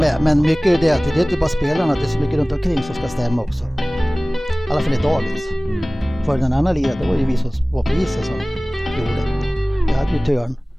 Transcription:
0.00 0.40 B1 medium
0.00 0.29 E3 medium
0.00 0.29 B3 medium
0.00 0.30 D4 medium
0.00 0.30 G4 medium
0.43 0.92 E2 medium
0.43 0.60 B4 medium
0.63 0.77 A4 loud
0.74 0.92 E3 medium
0.74 0.92 B3 medium
0.74 0.93 D4 medium
0.74 0.93 G4 medium
0.93 1.42 D2 medium
0.93 1.31 E3 medium
0.93 1.31 B3 medium
0.93 1.31 D4 medium
0.93 1.32 G4 medium
0.93 1.10 B4 medium
1.11 1.27 A4 medium
1.29 1.44 G4 medium
1.43 1.92 B1 medium
1.43 1.61 B4 medium
1.64 1.79 A4 medium
1.75 1.93 E3 medium
1.75 1.93 B3 medium
1.75 1.94 D4 medium
1.75 1.94 G4 medium
1.75 1.95 G4 medium
1.94 2.44 A1 medium
1.94 2.32 E3 medium
1.94 2.33 B3 medium
1.94 2.33 D4 medium
1.94 2.33 G4 medium
1.94 3.44 G4 medium
2.45 2.75 G1 medium
2.77 2.94 E3 medium
2.77 2.94 B3 medium
2.77 2.94 D4 medium
2.77 2.94 G4 medium
2.77 muted upright bass stroke soft
2.95 3.46 B1 medium
2.95 3.34 E3 medium
2.95 3.34 B3 medium
2.95 3.34 D4 medium
2.95 3.34 G4 medium
3.48 3.96 C2 medium
3.78 3.95 E3 medium
3.78 3.96 B3 medium
3.78 3.96 D4 medium
3.78 3.97 G4 medium
3.78 3.98 B4 medium
3.97 4.28 D2 medium
3.97 4.35 E3 medium
3.97 4.35 B3 medium
3.97 4.36 D4 medium
3.97 4.36 G4 medium
3.97 4.15 A4 medium
4.16 4.32 G4 medium
4.30 muted upright bass stroke soft
4.34 4.49 B4 loud
4.49 4.98 E2 medium
4.49 4.66 A4 medium
4.67 4.83 G4 medium
4.79 4.98 A2 medium
4.79 4.98 G3 medium
4.79 4.98 C4 medium
4.79 4.98 E4 medium
4.84 5.00 A4 medium
4.99 5.29 F#2 medium
4.99 5.37 A2 medium
4.99 5.37 G3 medium
4.99 5.38 C4 medium
4.99 5.38 E4 medium
5.03 5.18 A4 medium
5.20 5.34 G4 medium
5.32 5.84 G4 medium
5.32 muted upright bass stroke soft
5.51 6.00 E2 medium
5.83 5.99 A2 medium
5.83 6.00 G3 medium
5.83 6.00 C4 medium
5.83 6.01 E4 medium
6.00 6.50 D2 medium
6.00 6.39 A2 medium
6.00 6.39 G3 medium
6.00 6.39 C4 medium
6.00 6.40 E4 medium
6.53 7.02 C2 medium
6.84 7.01 A2 medium
6.84 7.01 G3 medium
6.84 7.01 C4 medium
6.84 7.02 E4 medium
7.02 7.33 B1 medium
7.02 7.41 A2 medium
7.02 7.41 G3 medium
7.02 7.41 C4 medium
7.02 7.41 E4 medium
7.35 muted upright bass stroke soft
7.53 8.03 C2 medium
7.86 8.02 A2 medium
7.86 8.02 G3 medium
7.86 8.03 C4 medium
7.86 8.03 E4 medium
7.86 8.05 A4 loud
8.03 8.53 A1 medium
8.03 8.42 A2 medium
8.03 8.42 G3 medium
8.03 8.42 C4 medium
8.03 8.42 E4 medium
8.03 8.21 A4 medium
8.22 8.38 G4 medium
8.40 8.55 A4 loud
8.55 9.04 E1 medium
8.55 8.72 A4 medium
8.74 8.89 G4 loud
8.86 9.04 E3 medium
8.86 9.04 B3 medium
8.86 9.05 D4 medium
8.86 9.05 G4 medium
8.91 9.06 A4 medium
9.05 9.55 F#1 medium
9.05 9.43 E3 medium
9.05 9.43 B3 medium
9.05 9.44 D4 medium
9.05 9.44 G4 medium
9.05 9.23 A4 medium
9.26 9.41 G4 medium
9.43 9.90 G4 medium
9.56 10.05 G1 medium
9.88 10.05 E3 medium
9.88 10.06 B3 medium
9.88 10.07 D4 medium
9.88 10.07 G4 loud
10.07 10.28 A1 medium
10.07 10.28 E3 medium
10.07 10.28 B3 medium
10.07 10.28 D4 medium
10.07 10.28 G4 medium

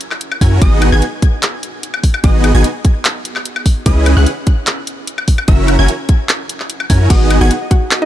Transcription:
0.01 closed hi-hat medium
0.11 clap soft
0.11 high woodblock medium
0.21 closed hi-hat medium
0.32 high woodblock medium
0.41 0.60 F#2 loud
0.41 0.59 C#4 medium
0.41 0.59 E4 medium
0.41 0.59 F#4 medium
0.41 0.59 A#4 medium
0.41 0.59 G#5 medium
0.41 0.59 G#6 medium
0.41 kick medium
0.41 open hi-hat medium
0.61 0.90 G#1 loud
0.61 0.90 B3 medium
0.61 0.90 D#4 medium
0.61 0.90 F#4 medium
0.61 0.90 G#4 medium
0.61 0.90 D#5 medium
0.61 0.90 D#6 medium
0.61 kick loud
0.61 closed hi-hat medium
0.82 closed hi-hat medium
0.82 high woodblock medium
0.92 1.02 G#1 loud
0.92 1.04 B3 loud
0.92 1.04 D#4 medium
0.92 1.04 F#4 medium
0.92 1.04 G#4 medium
0.92 1.04 G#5 loud
0.92 1.04 G#6 loud
1.02 closed hi-hat medium
1.22 kick loud
1.22 closed hi-hat medium
1.43 clap loud
1.43 closed hi-hat medium
1.63 closed hi-hat medium
1.83 closed hi-hat medium
1.94 high woodblock medium
2.04 kick medium
2.04 open hi-hat medium
2.14 high woodblock medium
2.24 2.52 G#1 loud
2.24 2.52 B3 medium
2.24 2.52 D#4 medium
2.24 2.52 F#4 medium
2.24 2.52 G#4 medium
2.24 2.52 D#5 medium
2.24 2.52 D#6 medium
2.24 kick loud
2.24 closed hi-hat medium
2.44 closed hi-hat medium
2.44 high woodblock medium
2.54 2.64 G#1 loud
2.54 2.66 B3 loud
2.54 2.66 D#4 medium
2.54 2.66 F#4 medium
2.54 2.66 G#4 medium
2.54 2.66 G#5 loud
2.54 2.66 G#6 loud
2.64 closed hi-hat medium
2.85 kick loud
2.85 closed hi-hat medium
3.05 clap loud
3.05 closed hi-hat medium
3.25 closed hi-hat medium
3.36 clap soft
3.36 high woodblock medium
3.45 closed hi-hat medium
3.56 high woodblock medium
3.66 kick medium
3.66 open hi-hat medium
3.86 4.15 C#2 loud
3.86 4.14 C#4 medium
3.86 4.14 E4 medium
3.86 4.14 G#4 medium
3.86 4.14 B4 medium
3.86 4.14 D#5 medium
3.86 4.14 D#6 loud
3.86 kick loud
3.86 closed hi-hat medium
4.06 closed hi-hat medium
4.06 high woodblock medium
4.17 4.26 C#2 loud
4.17 4.28 C#4 loud
4.17 4.28 E4 medium
4.17 4.28 G#4 medium
4.17 4.28 B4 medium
4.17 4.28 F#5 loud
4.17 4.28 F#6 loud
4.26 closed hi-hat medium
4.47 kick loud
4.47 closed hi-hat medium
4.67 clap loud
4.67 closed hi-hat medium
4.87 closed hi-hat medium
5.07 closed hi-hat medium
5.18 high woodblock medium
5.28 kick medium
5.28 open hi-hat medium
5.38 high woodblock medium
5.48 5.77 F#1 loud
5.48 5.76 C#4 medium
5.48 5.76 E4 medium
5.48 5.76 F#4 medium
5.48 5.76 A#4 medium
5.48 5.76 E5 medium
5.48 5.76 E6 medium
5.48 kick loud
5.48 closed hi-hat medium
5.68 closed hi-hat medium
5.68 high woodblock medium
5.79 5.88 F#1 loud
5.79 5.90 C#4 loud
5.79 5.90 E4 medium
5.79 5.90 F#4 medium
5.79 5.90 A#4 medium
5.79 5.90 G#5 loud
5.79 5.90 G#6 loud
5.88 closed hi-hat medium
6.09 kick loud
6.09 closed hi-hat medium
6.29 clap loud
6.29 closed hi-hat medium
6.49 closed hi-hat medium
6.60 clap soft
6.70 closed hi-hat medium
6.80 high woodblock medium
6.90 7.08 F#2 loud
6.90 7.08 C#4 medium
6.90 7.08 E4 medium
6.90 7.08 F#4 medium
6.90 7.08 A#4 medium
6.90 7.08 G#5 medium
6.90 7.08 G#6 medium
6.90 kick medium
6.90 open hi-hat loud
7.10 7.39 G#1 loud
7.10 7.39 B3 medium
7.10 7.39 D#4 medium
7.10 7.34 F#4 medium
7.10 7.39 F#4 medium
7.10 7.71 F#4 loud
7.10 7.39 G#4 medium
7.10 7.39 D#5 medium
7.10 7.34 F#5 loud
7.10 7.39 D#6 medium
7.10 kick loud
7.10 closed hi-hat medium
7.10 crash medium
7.21 7.81 G#4 medium
7.30 7.41 D#5 medium
7.30 closed hi-hat medium
7.30 high woodblock medium
7.41 7.50 G#1 medium
7.41 7.52 B3 loud
7.41 7.53 D#4 medium
7.41 7.64 F#4 medium
7.41 7.53 F#4 medium
7.41 7.53 G#4 medium
7.41 7.61 D#5 medium
7.41 7.64 F#5 medium
7.41 7.52 G#5 loud
7.41 7.53 G#6 loud
7.51 8.05 F#5 medium
7.51 closed hi-hat medium
7.62 7.91 D#5 medium
7.71 7.95 F#4 medium
7.71 8.05 F#4 loud
7.71 7.95 F#5 medium
7.71 kick loud
7.71 closed hi-hat medium
7.82 8.05 G#4 medium
7.91 8.02 D#5 medium
7.91 clap loud
7.91 closed hi-hat medium
8.02 8.05 D#4 medium
8.02 8.05 D#5 medium

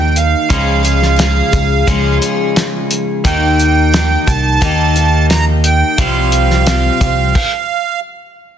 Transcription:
0.00 0.33 D#2 medium
0.00 0.47 D#3 medium
0.00 0.48 A#3 medium
0.00 0.50 A#3 soft
0.00 0.48 D#4 medium
0.00 0.51 D#4 soft
0.00 0.48 G4 medium
0.00 0.50 G4 medium
0.00 0.17 G5 medium
0.16 2.18 F5 medium
0.16 closed hi-hat medium
0.50 1.41 C#2 loud
0.50 0.84 C#3 medium
0.50 0.85 F3 medium
0.50 0.85 G#3 medium
0.50 0.83 C#4 medium
0.50 1.86 F4 loud
0.50 0.82 G#4 medium
0.50 kick loud
0.50 closed hi-hat medium
0.83 1.16 G#3 soft
0.83 1.18 C#4 soft
0.83 1.18 G#4 medium
0.83 closed hi-hat medium
1.02 snare soft
1.16 1.52 F3 medium
1.16 1.53 G#3 medium
1.16 1.53 C#4 medium
1.16 1.51 G#4 medium
1.16 snare loud
1.16 closed hi-hat medium
1.52 1.83 C#2 loud
1.52 1.87 G#3 soft
1.52 1.87 C#4 soft
1.52 1.87 G#4 medium
1.52 kick medium
1.52 closed hi-hat medium
1.87 2.22 C#3 medium
1.87 2.22 F3 medium
1.87 2.22 G#3 loud
1.87 2.21 C#4 medium
1.87 3.23 F4 medium
1.87 2.20 G#4 medium
1.87 kick loud
1.87 closed hi-hat loud
2.21 3.25 G#3 soft
2.21 3.25 C#4 medium
2.21 3.24 G#4 medium
2.21 closed hi-hat medium
2.56 snare loud
2.56 closed hi-hat medium
2.91 closed hi-hat medium
3.24 4.15 D#2 medium
3.24 3.91 D#3 medium
3.24 3.93 A#3 medium
3.24 5.97 D#4 medium
3.24 3.94 D#4 medium
3.24 3.95 G4 medium
3.24 5.96 A#4 medium
3.24 7.32 G5 medium
3.24 4.31 G5 loud
3.24 kick medium
3.24 closed hi-hat medium
3.60 closed hi-hat medium
3.92 4.27 D#3 medium
3.92 4.28 A#3 medium
3.92 4.27 D#4 medium
3.92 4.26 G4 medium
3.92 snare loud
3.92 closed hi-hat medium
4.27 4.58 C2 medium
4.27 4.61 A#3 soft
4.27 4.61 D#4 soft
4.27 4.61 G4 soft
4.27 5.26 A5 loud
4.27 kick medium
4.27 closed hi-hat medium
4.61 5.82 D#2 loud
4.61 4.95 D#3 medium
4.61 4.96 A#3 medium
4.61 4.95 D#4 medium
4.61 4.93 G4 loud
4.61 kick loud
4.61 closed hi-hat medium
4.94 5.99 A#3 soft
4.94 5.99 D#4 soft
4.94 5.98 G4 medium
4.94 closed hi-hat medium
5.30 5.45 A#5 loud
5.30 snare loud
5.30 closed hi-hat medium
5.64 6.00 G5 medium
5.64 closed hi-hat medium
5.98 6.89 C2 loud
5.98 6.67 C3 medium
5.98 6.65 F3 medium
5.98 7.34 G3 loud
5.98 6.67 C4 medium
5.98 7.35 F4 medium
5.98 6.67 F4 medium
5.98 6.68 G4 medium
5.98 7.35 C5 medium
5.98 8.00 F5 loud
5.98 kick loud
5.98 closed hi-hat medium
6.32 closed hi-hat medium
6.51 snare soft
6.66 7.01 F3 medium
6.66 7.02 C4 medium
6.66 7.01 F4 medium
6.66 6.99 G4 medium
6.66 snare loud
6.66 closed hi-hat medium
7.01 7.31 C2 loud
7.01 7.37 C4 soft
7.01 7.36 F4 soft
7.01 7.35 G4 medium
7.01 kick medium
7.01 closed hi-hat medium
7.35 kick loud
7.35 crash loud

